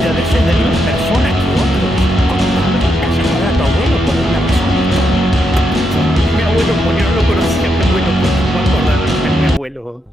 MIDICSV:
0, 0, Header, 1, 4, 480
1, 0, Start_track
1, 0, Tempo, 417537
1, 1314, Time_signature, 4, 2, 24, 8
1, 10999, End_track
2, 0, Start_track
2, 0, Title_t, "Overdriven electric guitar"
2, 0, Program_c, 0, 29
2, 0, Note_on_c, 0, 52, 99
2, 0, Note_on_c, 0, 56, 106
2, 0, Note_on_c, 0, 59, 94
2, 116, Note_on_c, 0, 64, 82
2, 130, Note_off_c, 0, 59, 0
2, 144, Note_on_c, 0, 59, 71
2, 150, Note_off_c, 0, 56, 0
2, 164, Note_on_c, 0, 56, 68
2, 326, Note_off_c, 0, 52, 0
2, 339, Note_off_c, 0, 56, 0
2, 340, Note_on_c, 0, 52, 69
2, 353, Note_on_c, 0, 56, 75
2, 362, Note_off_c, 0, 59, 0
2, 371, Note_off_c, 0, 64, 0
2, 376, Note_on_c, 0, 59, 86
2, 385, Note_on_c, 0, 64, 86
2, 558, Note_off_c, 0, 64, 0
2, 572, Note_on_c, 0, 64, 103
2, 582, Note_off_c, 0, 59, 0
2, 596, Note_off_c, 0, 56, 0
2, 596, Note_on_c, 0, 59, 88
2, 608, Note_off_c, 0, 52, 0
2, 610, Note_on_c, 0, 56, 90
2, 622, Note_on_c, 0, 52, 83
2, 809, Note_off_c, 0, 52, 0
2, 823, Note_on_c, 0, 52, 75
2, 829, Note_off_c, 0, 56, 0
2, 843, Note_on_c, 0, 56, 75
2, 849, Note_off_c, 0, 59, 0
2, 859, Note_off_c, 0, 64, 0
2, 863, Note_on_c, 0, 59, 72
2, 873, Note_on_c, 0, 64, 85
2, 1059, Note_off_c, 0, 64, 0
2, 1072, Note_on_c, 0, 64, 78
2, 1075, Note_off_c, 0, 59, 0
2, 1088, Note_on_c, 0, 59, 70
2, 1099, Note_off_c, 0, 56, 0
2, 1113, Note_on_c, 0, 56, 60
2, 1290, Note_off_c, 0, 52, 0
2, 1295, Note_on_c, 0, 54, 85
2, 1299, Note_off_c, 0, 64, 0
2, 1307, Note_off_c, 0, 59, 0
2, 1308, Note_off_c, 0, 56, 0
2, 1313, Note_on_c, 0, 58, 101
2, 1329, Note_on_c, 0, 61, 105
2, 1338, Note_on_c, 0, 66, 103
2, 1511, Note_off_c, 0, 66, 0
2, 1525, Note_on_c, 0, 66, 77
2, 1532, Note_off_c, 0, 61, 0
2, 1546, Note_on_c, 0, 61, 72
2, 1558, Note_off_c, 0, 58, 0
2, 1572, Note_on_c, 0, 58, 61
2, 1759, Note_off_c, 0, 54, 0
2, 1772, Note_off_c, 0, 58, 0
2, 1773, Note_on_c, 0, 54, 85
2, 1786, Note_on_c, 0, 58, 94
2, 1793, Note_off_c, 0, 61, 0
2, 1806, Note_off_c, 0, 66, 0
2, 1807, Note_on_c, 0, 61, 114
2, 1819, Note_on_c, 0, 66, 104
2, 1990, Note_off_c, 0, 66, 0
2, 2004, Note_on_c, 0, 66, 82
2, 2020, Note_off_c, 0, 61, 0
2, 2034, Note_on_c, 0, 61, 75
2, 2037, Note_off_c, 0, 58, 0
2, 2051, Note_on_c, 0, 58, 59
2, 2236, Note_off_c, 0, 54, 0
2, 2250, Note_on_c, 0, 54, 77
2, 2263, Note_off_c, 0, 58, 0
2, 2272, Note_off_c, 0, 61, 0
2, 2277, Note_on_c, 0, 58, 81
2, 2283, Note_off_c, 0, 66, 0
2, 2286, Note_on_c, 0, 61, 85
2, 2296, Note_on_c, 0, 66, 86
2, 2475, Note_off_c, 0, 66, 0
2, 2485, Note_off_c, 0, 61, 0
2, 2488, Note_on_c, 0, 66, 104
2, 2498, Note_on_c, 0, 61, 84
2, 2503, Note_off_c, 0, 58, 0
2, 2512, Note_off_c, 0, 54, 0
2, 2516, Note_on_c, 0, 58, 86
2, 2526, Note_on_c, 0, 54, 75
2, 2715, Note_off_c, 0, 54, 0
2, 2729, Note_on_c, 0, 54, 81
2, 2738, Note_off_c, 0, 58, 0
2, 2746, Note_off_c, 0, 61, 0
2, 2751, Note_on_c, 0, 58, 77
2, 2760, Note_on_c, 0, 61, 78
2, 2763, Note_off_c, 0, 66, 0
2, 2777, Note_on_c, 0, 66, 87
2, 2971, Note_off_c, 0, 66, 0
2, 2985, Note_on_c, 0, 66, 73
2, 2999, Note_off_c, 0, 61, 0
2, 3013, Note_on_c, 0, 61, 65
2, 3015, Note_off_c, 0, 58, 0
2, 3029, Note_on_c, 0, 58, 60
2, 3207, Note_off_c, 0, 54, 0
2, 3215, Note_off_c, 0, 66, 0
2, 3226, Note_on_c, 0, 52, 92
2, 3229, Note_off_c, 0, 61, 0
2, 3237, Note_off_c, 0, 58, 0
2, 3245, Note_on_c, 0, 59, 99
2, 3255, Note_on_c, 0, 64, 106
2, 3268, Note_on_c, 0, 68, 99
2, 3458, Note_off_c, 0, 68, 0
2, 3472, Note_on_c, 0, 68, 83
2, 3483, Note_off_c, 0, 64, 0
2, 3496, Note_off_c, 0, 59, 0
2, 3497, Note_on_c, 0, 64, 70
2, 3510, Note_on_c, 0, 59, 64
2, 3695, Note_off_c, 0, 52, 0
2, 3709, Note_on_c, 0, 52, 91
2, 3714, Note_off_c, 0, 59, 0
2, 3723, Note_off_c, 0, 64, 0
2, 3728, Note_on_c, 0, 59, 91
2, 3737, Note_on_c, 0, 64, 100
2, 3740, Note_off_c, 0, 68, 0
2, 3754, Note_on_c, 0, 68, 107
2, 3941, Note_off_c, 0, 68, 0
2, 3955, Note_on_c, 0, 68, 76
2, 3963, Note_off_c, 0, 64, 0
2, 3976, Note_on_c, 0, 64, 65
2, 3988, Note_off_c, 0, 59, 0
2, 4002, Note_on_c, 0, 59, 63
2, 4166, Note_off_c, 0, 52, 0
2, 4180, Note_on_c, 0, 52, 75
2, 4183, Note_off_c, 0, 59, 0
2, 4195, Note_off_c, 0, 64, 0
2, 4196, Note_on_c, 0, 59, 82
2, 4207, Note_off_c, 0, 68, 0
2, 4208, Note_on_c, 0, 64, 80
2, 4221, Note_on_c, 0, 68, 73
2, 4403, Note_off_c, 0, 68, 0
2, 4417, Note_on_c, 0, 68, 95
2, 4427, Note_off_c, 0, 64, 0
2, 4436, Note_off_c, 0, 59, 0
2, 4440, Note_on_c, 0, 64, 94
2, 4448, Note_off_c, 0, 52, 0
2, 4450, Note_on_c, 0, 59, 81
2, 4462, Note_on_c, 0, 52, 91
2, 4644, Note_off_c, 0, 52, 0
2, 4658, Note_on_c, 0, 52, 81
2, 4663, Note_off_c, 0, 59, 0
2, 4675, Note_off_c, 0, 64, 0
2, 4677, Note_on_c, 0, 59, 83
2, 4688, Note_off_c, 0, 68, 0
2, 4689, Note_on_c, 0, 64, 82
2, 4702, Note_on_c, 0, 68, 75
2, 4877, Note_off_c, 0, 68, 0
2, 4891, Note_on_c, 0, 68, 72
2, 4895, Note_off_c, 0, 64, 0
2, 4909, Note_on_c, 0, 64, 65
2, 4927, Note_off_c, 0, 59, 0
2, 4941, Note_on_c, 0, 59, 59
2, 5129, Note_off_c, 0, 68, 0
2, 5132, Note_off_c, 0, 52, 0
2, 5137, Note_on_c, 0, 54, 84
2, 5138, Note_off_c, 0, 64, 0
2, 5148, Note_off_c, 0, 59, 0
2, 5153, Note_on_c, 0, 58, 90
2, 5172, Note_on_c, 0, 61, 92
2, 5182, Note_on_c, 0, 66, 100
2, 5372, Note_off_c, 0, 66, 0
2, 5386, Note_on_c, 0, 66, 80
2, 5389, Note_off_c, 0, 61, 0
2, 5403, Note_on_c, 0, 61, 69
2, 5410, Note_off_c, 0, 58, 0
2, 5424, Note_on_c, 0, 58, 66
2, 5600, Note_off_c, 0, 54, 0
2, 5614, Note_on_c, 0, 54, 98
2, 5624, Note_off_c, 0, 58, 0
2, 5632, Note_off_c, 0, 61, 0
2, 5637, Note_on_c, 0, 58, 94
2, 5646, Note_on_c, 0, 61, 103
2, 5648, Note_off_c, 0, 66, 0
2, 5661, Note_on_c, 0, 66, 104
2, 5845, Note_off_c, 0, 66, 0
2, 5858, Note_on_c, 0, 66, 72
2, 5875, Note_off_c, 0, 61, 0
2, 5889, Note_on_c, 0, 61, 66
2, 5892, Note_off_c, 0, 58, 0
2, 5906, Note_on_c, 0, 58, 65
2, 6099, Note_off_c, 0, 54, 0
2, 6113, Note_on_c, 0, 54, 69
2, 6119, Note_off_c, 0, 58, 0
2, 6131, Note_off_c, 0, 61, 0
2, 6133, Note_on_c, 0, 58, 72
2, 6143, Note_off_c, 0, 66, 0
2, 6145, Note_on_c, 0, 61, 76
2, 6156, Note_on_c, 0, 66, 85
2, 6338, Note_off_c, 0, 66, 0
2, 6352, Note_on_c, 0, 66, 98
2, 6356, Note_off_c, 0, 61, 0
2, 6368, Note_off_c, 0, 58, 0
2, 6370, Note_on_c, 0, 61, 97
2, 6381, Note_off_c, 0, 54, 0
2, 6382, Note_on_c, 0, 58, 88
2, 6394, Note_on_c, 0, 54, 82
2, 6565, Note_off_c, 0, 54, 0
2, 6579, Note_on_c, 0, 54, 66
2, 6596, Note_off_c, 0, 58, 0
2, 6607, Note_off_c, 0, 61, 0
2, 6609, Note_on_c, 0, 58, 75
2, 6615, Note_off_c, 0, 66, 0
2, 6621, Note_on_c, 0, 61, 72
2, 6629, Note_on_c, 0, 66, 84
2, 6812, Note_off_c, 0, 66, 0
2, 6826, Note_on_c, 0, 66, 72
2, 6840, Note_off_c, 0, 61, 0
2, 6854, Note_on_c, 0, 61, 65
2, 6862, Note_off_c, 0, 58, 0
2, 6876, Note_on_c, 0, 58, 62
2, 7055, Note_off_c, 0, 54, 0
2, 7058, Note_off_c, 0, 66, 0
2, 7069, Note_on_c, 0, 52, 98
2, 7072, Note_off_c, 0, 61, 0
2, 7081, Note_off_c, 0, 58, 0
2, 7085, Note_on_c, 0, 59, 100
2, 7102, Note_on_c, 0, 64, 111
2, 7114, Note_on_c, 0, 68, 102
2, 7284, Note_off_c, 0, 68, 0
2, 7298, Note_on_c, 0, 68, 89
2, 7317, Note_off_c, 0, 64, 0
2, 7330, Note_on_c, 0, 64, 67
2, 7340, Note_off_c, 0, 59, 0
2, 7353, Note_on_c, 0, 59, 61
2, 7542, Note_off_c, 0, 52, 0
2, 7556, Note_on_c, 0, 52, 104
2, 7562, Note_off_c, 0, 59, 0
2, 7575, Note_off_c, 0, 64, 0
2, 7575, Note_on_c, 0, 59, 103
2, 7589, Note_off_c, 0, 68, 0
2, 7589, Note_on_c, 0, 64, 102
2, 7603, Note_on_c, 0, 68, 102
2, 7776, Note_off_c, 0, 68, 0
2, 7790, Note_on_c, 0, 68, 77
2, 7798, Note_off_c, 0, 64, 0
2, 7812, Note_on_c, 0, 64, 69
2, 7820, Note_off_c, 0, 59, 0
2, 7834, Note_on_c, 0, 59, 66
2, 8003, Note_off_c, 0, 52, 0
2, 8015, Note_off_c, 0, 59, 0
2, 8017, Note_on_c, 0, 52, 71
2, 8029, Note_on_c, 0, 59, 84
2, 8033, Note_off_c, 0, 64, 0
2, 8046, Note_on_c, 0, 64, 76
2, 8049, Note_off_c, 0, 68, 0
2, 8062, Note_on_c, 0, 68, 91
2, 8241, Note_off_c, 0, 68, 0
2, 8255, Note_on_c, 0, 68, 95
2, 8266, Note_off_c, 0, 64, 0
2, 8278, Note_off_c, 0, 59, 0
2, 8280, Note_on_c, 0, 64, 85
2, 8292, Note_on_c, 0, 59, 87
2, 8295, Note_off_c, 0, 52, 0
2, 8308, Note_on_c, 0, 52, 84
2, 8484, Note_off_c, 0, 52, 0
2, 8498, Note_on_c, 0, 52, 75
2, 8503, Note_off_c, 0, 59, 0
2, 8516, Note_off_c, 0, 64, 0
2, 8517, Note_on_c, 0, 59, 77
2, 8529, Note_off_c, 0, 68, 0
2, 8530, Note_on_c, 0, 64, 74
2, 8543, Note_on_c, 0, 68, 79
2, 8726, Note_off_c, 0, 68, 0
2, 8740, Note_on_c, 0, 68, 79
2, 8748, Note_off_c, 0, 64, 0
2, 8762, Note_on_c, 0, 64, 73
2, 8769, Note_off_c, 0, 59, 0
2, 8783, Note_on_c, 0, 59, 61
2, 8968, Note_off_c, 0, 52, 0
2, 8972, Note_on_c, 0, 54, 106
2, 8975, Note_off_c, 0, 68, 0
2, 8986, Note_off_c, 0, 59, 0
2, 8986, Note_off_c, 0, 64, 0
2, 8991, Note_on_c, 0, 58, 97
2, 9000, Note_on_c, 0, 61, 98
2, 9023, Note_on_c, 0, 66, 107
2, 9200, Note_off_c, 0, 66, 0
2, 9214, Note_on_c, 0, 66, 81
2, 9230, Note_off_c, 0, 61, 0
2, 9244, Note_on_c, 0, 61, 72
2, 9245, Note_off_c, 0, 58, 0
2, 9259, Note_on_c, 0, 58, 64
2, 9439, Note_off_c, 0, 54, 0
2, 9452, Note_on_c, 0, 54, 106
2, 9455, Note_off_c, 0, 58, 0
2, 9466, Note_off_c, 0, 61, 0
2, 9469, Note_on_c, 0, 58, 111
2, 9480, Note_on_c, 0, 61, 109
2, 9482, Note_off_c, 0, 66, 0
2, 9496, Note_on_c, 0, 66, 115
2, 9688, Note_off_c, 0, 66, 0
2, 9701, Note_on_c, 0, 66, 76
2, 9716, Note_off_c, 0, 61, 0
2, 9729, Note_on_c, 0, 61, 74
2, 9732, Note_off_c, 0, 58, 0
2, 9745, Note_on_c, 0, 58, 69
2, 9911, Note_off_c, 0, 54, 0
2, 9924, Note_on_c, 0, 54, 73
2, 9926, Note_off_c, 0, 58, 0
2, 9939, Note_on_c, 0, 58, 84
2, 9946, Note_off_c, 0, 61, 0
2, 9955, Note_off_c, 0, 66, 0
2, 9960, Note_on_c, 0, 61, 75
2, 9969, Note_on_c, 0, 66, 82
2, 10161, Note_off_c, 0, 66, 0
2, 10174, Note_on_c, 0, 66, 111
2, 10181, Note_off_c, 0, 61, 0
2, 10195, Note_on_c, 0, 61, 93
2, 10198, Note_off_c, 0, 58, 0
2, 10210, Note_off_c, 0, 54, 0
2, 10211, Note_on_c, 0, 58, 91
2, 10224, Note_on_c, 0, 54, 79
2, 10394, Note_off_c, 0, 54, 0
2, 10405, Note_off_c, 0, 58, 0
2, 10408, Note_on_c, 0, 54, 75
2, 10419, Note_on_c, 0, 58, 88
2, 10427, Note_off_c, 0, 61, 0
2, 10440, Note_on_c, 0, 61, 83
2, 10441, Note_off_c, 0, 66, 0
2, 10455, Note_on_c, 0, 66, 86
2, 10630, Note_off_c, 0, 66, 0
2, 10643, Note_on_c, 0, 66, 82
2, 10652, Note_off_c, 0, 61, 0
2, 10666, Note_on_c, 0, 61, 69
2, 10679, Note_off_c, 0, 58, 0
2, 10692, Note_on_c, 0, 58, 63
2, 10878, Note_off_c, 0, 54, 0
2, 10882, Note_on_c, 0, 52, 95
2, 10886, Note_off_c, 0, 66, 0
2, 10897, Note_off_c, 0, 58, 0
2, 10897, Note_off_c, 0, 61, 0
2, 10902, Note_on_c, 0, 59, 96
2, 10917, Note_on_c, 0, 64, 110
2, 10930, Note_on_c, 0, 68, 96
2, 10999, Note_off_c, 0, 52, 0
2, 10999, Note_off_c, 0, 59, 0
2, 10999, Note_off_c, 0, 64, 0
2, 10999, Note_off_c, 0, 68, 0
2, 10999, End_track
3, 0, Start_track
3, 0, Title_t, "Fingered electric bass"
3, 0, Program_c, 1, 33
3, 110, Note_on_c, 1, 28, 90
3, 315, Note_off_c, 1, 28, 0
3, 363, Note_on_c, 1, 28, 99
3, 562, Note_off_c, 1, 28, 0
3, 608, Note_on_c, 1, 28, 94
3, 805, Note_off_c, 1, 28, 0
3, 812, Note_on_c, 1, 28, 103
3, 1024, Note_off_c, 1, 28, 0
3, 1061, Note_on_c, 1, 29, 87
3, 1269, Note_off_c, 1, 29, 0
3, 1321, Note_on_c, 1, 30, 99
3, 1520, Note_off_c, 1, 30, 0
3, 1541, Note_on_c, 1, 30, 98
3, 1749, Note_off_c, 1, 30, 0
3, 1778, Note_on_c, 1, 37, 92
3, 1987, Note_off_c, 1, 37, 0
3, 2024, Note_on_c, 1, 30, 99
3, 2230, Note_off_c, 1, 30, 0
3, 2270, Note_on_c, 1, 30, 88
3, 2474, Note_off_c, 1, 30, 0
3, 2512, Note_on_c, 1, 30, 94
3, 2715, Note_off_c, 1, 30, 0
3, 2740, Note_on_c, 1, 30, 101
3, 2948, Note_off_c, 1, 30, 0
3, 2982, Note_on_c, 1, 30, 87
3, 3189, Note_off_c, 1, 30, 0
3, 3237, Note_on_c, 1, 28, 98
3, 3438, Note_off_c, 1, 28, 0
3, 3469, Note_on_c, 1, 28, 91
3, 3674, Note_off_c, 1, 28, 0
3, 3697, Note_on_c, 1, 35, 89
3, 3907, Note_off_c, 1, 35, 0
3, 3941, Note_on_c, 1, 28, 97
3, 4149, Note_off_c, 1, 28, 0
3, 4201, Note_on_c, 1, 28, 94
3, 4401, Note_off_c, 1, 28, 0
3, 4433, Note_on_c, 1, 28, 89
3, 4636, Note_off_c, 1, 28, 0
3, 4662, Note_on_c, 1, 28, 103
3, 4870, Note_off_c, 1, 28, 0
3, 4904, Note_on_c, 1, 32, 85
3, 5111, Note_off_c, 1, 32, 0
3, 5160, Note_on_c, 1, 30, 92
3, 5360, Note_off_c, 1, 30, 0
3, 5388, Note_on_c, 1, 30, 88
3, 5594, Note_off_c, 1, 30, 0
3, 5638, Note_on_c, 1, 37, 91
3, 5840, Note_off_c, 1, 37, 0
3, 5879, Note_on_c, 1, 30, 87
3, 6081, Note_off_c, 1, 30, 0
3, 6124, Note_on_c, 1, 30, 94
3, 6323, Note_off_c, 1, 30, 0
3, 6365, Note_on_c, 1, 30, 89
3, 6565, Note_off_c, 1, 30, 0
3, 6589, Note_on_c, 1, 30, 98
3, 6795, Note_off_c, 1, 30, 0
3, 6822, Note_on_c, 1, 39, 88
3, 7031, Note_off_c, 1, 39, 0
3, 7082, Note_on_c, 1, 28, 99
3, 7283, Note_off_c, 1, 28, 0
3, 7318, Note_on_c, 1, 28, 90
3, 7521, Note_off_c, 1, 28, 0
3, 7547, Note_on_c, 1, 35, 92
3, 7755, Note_off_c, 1, 35, 0
3, 7790, Note_on_c, 1, 28, 92
3, 7996, Note_off_c, 1, 28, 0
3, 8045, Note_on_c, 1, 28, 95
3, 8245, Note_off_c, 1, 28, 0
3, 8279, Note_on_c, 1, 28, 93
3, 8482, Note_off_c, 1, 28, 0
3, 8509, Note_on_c, 1, 28, 100
3, 8716, Note_off_c, 1, 28, 0
3, 8744, Note_on_c, 1, 28, 87
3, 8953, Note_off_c, 1, 28, 0
3, 8999, Note_on_c, 1, 30, 101
3, 9201, Note_off_c, 1, 30, 0
3, 9223, Note_on_c, 1, 30, 96
3, 9432, Note_off_c, 1, 30, 0
3, 9464, Note_on_c, 1, 37, 91
3, 9673, Note_off_c, 1, 37, 0
3, 9690, Note_on_c, 1, 30, 99
3, 9904, Note_off_c, 1, 30, 0
3, 9954, Note_on_c, 1, 30, 94
3, 10158, Note_off_c, 1, 30, 0
3, 10199, Note_on_c, 1, 30, 93
3, 10401, Note_off_c, 1, 30, 0
3, 10422, Note_on_c, 1, 30, 101
3, 10630, Note_off_c, 1, 30, 0
3, 10657, Note_on_c, 1, 39, 90
3, 10868, Note_off_c, 1, 39, 0
3, 10909, Note_on_c, 1, 28, 99
3, 10999, Note_off_c, 1, 28, 0
3, 10999, End_track
4, 0, Start_track
4, 0, Title_t, "Drums"
4, 358, Note_on_c, 9, 49, 70
4, 364, Note_on_c, 9, 36, 116
4, 472, Note_off_c, 9, 49, 0
4, 479, Note_off_c, 9, 36, 0
4, 604, Note_on_c, 9, 36, 90
4, 719, Note_off_c, 9, 36, 0
4, 841, Note_on_c, 9, 49, 65
4, 851, Note_on_c, 9, 38, 111
4, 956, Note_off_c, 9, 49, 0
4, 966, Note_off_c, 9, 38, 0
4, 1321, Note_on_c, 9, 36, 110
4, 1322, Note_on_c, 9, 49, 57
4, 1436, Note_off_c, 9, 36, 0
4, 1437, Note_off_c, 9, 49, 0
4, 1800, Note_on_c, 9, 49, 66
4, 1810, Note_on_c, 9, 38, 120
4, 1915, Note_off_c, 9, 49, 0
4, 1925, Note_off_c, 9, 38, 0
4, 2276, Note_on_c, 9, 36, 113
4, 2278, Note_on_c, 9, 49, 61
4, 2391, Note_off_c, 9, 36, 0
4, 2393, Note_off_c, 9, 49, 0
4, 2514, Note_on_c, 9, 36, 90
4, 2629, Note_off_c, 9, 36, 0
4, 2745, Note_on_c, 9, 49, 61
4, 2755, Note_on_c, 9, 38, 113
4, 2860, Note_off_c, 9, 49, 0
4, 2870, Note_off_c, 9, 38, 0
4, 3228, Note_on_c, 9, 49, 59
4, 3233, Note_on_c, 9, 36, 102
4, 3343, Note_off_c, 9, 49, 0
4, 3348, Note_off_c, 9, 36, 0
4, 3722, Note_on_c, 9, 49, 68
4, 3732, Note_on_c, 9, 38, 127
4, 3837, Note_off_c, 9, 49, 0
4, 3847, Note_off_c, 9, 38, 0
4, 4079, Note_on_c, 9, 36, 82
4, 4194, Note_off_c, 9, 36, 0
4, 4201, Note_on_c, 9, 36, 97
4, 4208, Note_on_c, 9, 49, 69
4, 4316, Note_off_c, 9, 36, 0
4, 4323, Note_off_c, 9, 49, 0
4, 4440, Note_on_c, 9, 36, 90
4, 4555, Note_off_c, 9, 36, 0
4, 4676, Note_on_c, 9, 49, 69
4, 4686, Note_on_c, 9, 38, 120
4, 4791, Note_off_c, 9, 49, 0
4, 4801, Note_off_c, 9, 38, 0
4, 5158, Note_on_c, 9, 49, 65
4, 5163, Note_on_c, 9, 36, 110
4, 5273, Note_off_c, 9, 49, 0
4, 5278, Note_off_c, 9, 36, 0
4, 5649, Note_on_c, 9, 49, 63
4, 5660, Note_on_c, 9, 38, 116
4, 5764, Note_off_c, 9, 49, 0
4, 5775, Note_off_c, 9, 38, 0
4, 6126, Note_on_c, 9, 36, 121
4, 6130, Note_on_c, 9, 49, 61
4, 6241, Note_off_c, 9, 36, 0
4, 6245, Note_off_c, 9, 49, 0
4, 6366, Note_on_c, 9, 36, 90
4, 6481, Note_off_c, 9, 36, 0
4, 6609, Note_on_c, 9, 49, 59
4, 6619, Note_on_c, 9, 38, 110
4, 6724, Note_off_c, 9, 49, 0
4, 6734, Note_off_c, 9, 38, 0
4, 7085, Note_on_c, 9, 49, 60
4, 7086, Note_on_c, 9, 36, 107
4, 7200, Note_off_c, 9, 49, 0
4, 7201, Note_off_c, 9, 36, 0
4, 7564, Note_on_c, 9, 49, 71
4, 7574, Note_on_c, 9, 38, 120
4, 7679, Note_off_c, 9, 49, 0
4, 7689, Note_off_c, 9, 38, 0
4, 8043, Note_on_c, 9, 36, 122
4, 8045, Note_on_c, 9, 49, 68
4, 8158, Note_off_c, 9, 36, 0
4, 8160, Note_off_c, 9, 49, 0
4, 8281, Note_on_c, 9, 36, 89
4, 8396, Note_off_c, 9, 36, 0
4, 8519, Note_on_c, 9, 49, 68
4, 8529, Note_on_c, 9, 38, 117
4, 8634, Note_off_c, 9, 49, 0
4, 8644, Note_off_c, 9, 38, 0
4, 8997, Note_on_c, 9, 49, 61
4, 8999, Note_on_c, 9, 36, 109
4, 9112, Note_off_c, 9, 49, 0
4, 9114, Note_off_c, 9, 36, 0
4, 9473, Note_on_c, 9, 49, 72
4, 9483, Note_on_c, 9, 38, 119
4, 9588, Note_off_c, 9, 49, 0
4, 9598, Note_off_c, 9, 38, 0
4, 9957, Note_on_c, 9, 36, 123
4, 9960, Note_on_c, 9, 49, 63
4, 10072, Note_off_c, 9, 36, 0
4, 10075, Note_off_c, 9, 49, 0
4, 10196, Note_on_c, 9, 36, 89
4, 10311, Note_off_c, 9, 36, 0
4, 10427, Note_on_c, 9, 49, 65
4, 10437, Note_on_c, 9, 38, 109
4, 10541, Note_off_c, 9, 49, 0
4, 10552, Note_off_c, 9, 38, 0
4, 10905, Note_on_c, 9, 49, 62
4, 10911, Note_on_c, 9, 36, 110
4, 10999, Note_off_c, 9, 36, 0
4, 10999, Note_off_c, 9, 49, 0
4, 10999, End_track
0, 0, End_of_file